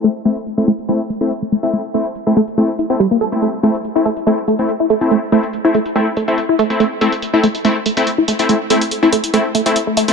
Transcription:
<<
  \new Staff \with { instrumentName = "Supersaw synth" } { \time 4/4 \key a \minor \tempo 4 = 142 <a c' e'>16 r16 <a c' e'>16 r8 <a c' e'>16 r8 <a c' e'>16 r8 <a c' e'>16 r8. <a c' e'>16~ | <a c' e'>16 r16 <a c' e'>16 r8 <a c' e'>16 r8 <a c' e'>16 r8 <a c' e'>16 r8. <a c' e'>16~ | <a c' e'>16 r16 <a c' e'>16 r8 <a c' e'>16 r8 <a c' e'>16 r8 <a c' e'>16 r8. <a c' e'>16~ | <a c' e'>16 r16 <a c' e'>16 r8 <a c' e'>16 r8 <a c' e'>16 r8 <a c' e'>16 r8. <a c' e'>16~ |
<a c' e'>16 r16 <a c' e'>16 r8 <a c' e'>16 r8 <a c' e'>16 r8 <a c' e'>16 r8. <a c' e'>16~ | <a c' e'>16 r16 <a c' e'>16 r8 <a c' e'>16 r8 <a c' e'>16 r8 <a c' e'>16 r8. <a c' e'>16 | }
  \new Staff \with { instrumentName = "Synth arpeggio sound" } { \time 4/4 \key a \minor a16 r16 a16 r8 a16 a16 r16 a16 r16 a16 r8 a16 a16 r16 | a16 r16 a16 r8 a16 a16 r16 a16 r16 e'16 c'16 g16 bes16 a'16 r16 | a16 r16 a16 r8 e'16 a16 r16 a16 r16 a16 r8 e'16 a16 r16 | a16 r16 a16 r8 e'16 a16 r16 a16 r16 a16 r8 e'16 a16 r16 |
a16 r16 a16 r8 e'16 a16 r16 a16 r16 a16 r8 e'16 a16 r16 | a16 r16 a16 r8 e'16 a16 r16 a16 r16 a16 r8 a16 a16 r16 | }
  \new DrumStaff \with { instrumentName = "Drums" } \drummode { \time 4/4 hh8 hh16 hh16 hh8 hh16 hh16 hh8 hh16 hh16 hh8 hh16 hh16 | hh8 hh16 hh16 hh8 hh16 hh16 hh8 hh16 hh16 hh8 hh16 hh16 | hh8 hh16 hh16 hh8 hh16 hh16 hh8 hh16 hh16 hh8 hh16 hh16 | hh8 hh16 hh16 hh8 hh16 hh16 hh8 hh16 hh16 hh8 hh16 hh16 |
hh8 hh16 hh16 hh8 hh16 hh16 hh8 hh16 hh16 hh8 hh16 hh16 | hh8 hh16 hh16 hh8 hh16 hh16 hh8 hh16 hh16 hh8 hh16 hh16 | }
>>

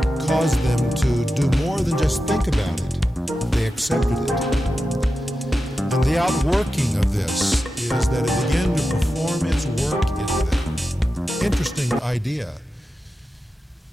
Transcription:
<<
  \new Staff \with { instrumentName = "Tine electric piano" } { \time 4/4 \key f \dorian \tempo 4 = 120 <ees c' d' bes'>8 <ees c' d' d''>2. r16 <f aes ees' g'>16~ | <f aes ees' g'>8 <f aes ees' g'>16 r4. r16 <f aes ees' bes'>16 r4 <des bes c' aes'>16~ | <des bes c' aes'>8 <des bes c' c''>2.~ <des bes c' c''>16 <f c' ees' g'>16~ | <f c' ees' g'>8 <f c' ees' g'>16 r4. r16 <f c' ees' c''>16 r4 <ees c' d' bes'>16~ |
<ees c' d' bes'>8 <ees c' d' d''>2. r16 <f aes ees' g'>16~ | <f aes ees' g'>8 <f aes ees' g'>16 r4. r16 <f aes ees' bes'>16 r4 <des bes c' aes'>16 | }
  \new Staff \with { instrumentName = "Picked electric bass" } { \clef bass \time 4/4 \key f \dorian c16 r16 c,16 r8 bes,,16 c,16 r16 ees,16 r8 f,16 r8 f,,16 r16 | f,,16 r16 f,,16 r8 ees,16 f,,8 bes,,16 f,16 r16 bes,,16 r8. bes,16~ | bes,16 r16 bes,,16 r8 aes,,16 bes,,16 r4. r16 g,16 r16 | ees,16 r16 ees,16 r8 c,16 ees,8 g,16 bes,,16 r16 g,16 r8. c16~ |
c16 r16 c,16 r8 bes,,16 c,16 r16 ees,16 r8 f,16 r8 f,,16 r16 | f,,16 r16 f,,16 r8 ees,16 f,,8 bes,,16 f,16 r16 bes,,16 r8. bes,16 | }
  \new DrumStaff \with { instrumentName = "Drums" } \drummode { \time 4/4 <hh bd>16 hh16 hh16 <hh sn>16 <hh bd sn>16 <hh bd>16 hh16 hh16 <hh bd sn>16 hh16 hh16 hh16 <hh bd sn>16 hh16 hh16 hh16 | <hh bd>16 hh16 hh16 <hh bd>16 <hh bd sn>16 hh16 hh16 hh16 <hh bd>16 hh16 hh16 hh16 <hh bd sn>16 hh16 hh16 hh16 | <hh bd>16 hh16 hh16 <hh sn>16 <hh bd sn>16 <hh bd>16 hh16 hh16 <hh bd sn>16 hh16 hh16 hh16 <hh bd sn>16 hh16 hh16 hh16 | <hh bd>16 hh16 hho16 <hh bd>16 <hh bd sn>16 hh16 hho16 hh16 <hh bd>16 hh16 hho16 <hh ss>16 <hh bd sn>16 <hh ss>16 hho16 <hh ss>16 |
<hh bd>16 hh16 <hho ss>16 <hh sn>16 <hh bd sn>16 <hh bd>16 hho16 <hh ss>16 <hh bd sn>16 hho16 hho16 hh16 <hh bd sn>16 hh16 hho16 hh16 | <hh bd>16 hh16 hho16 bd16 <hh bd sn>16 hh16 hho16 hh16 <hh bd>16 hh16 hho16 <hh ss>16 <hh bd sn>16 <hh ss>16 hho16 <hh ss>16 | }
>>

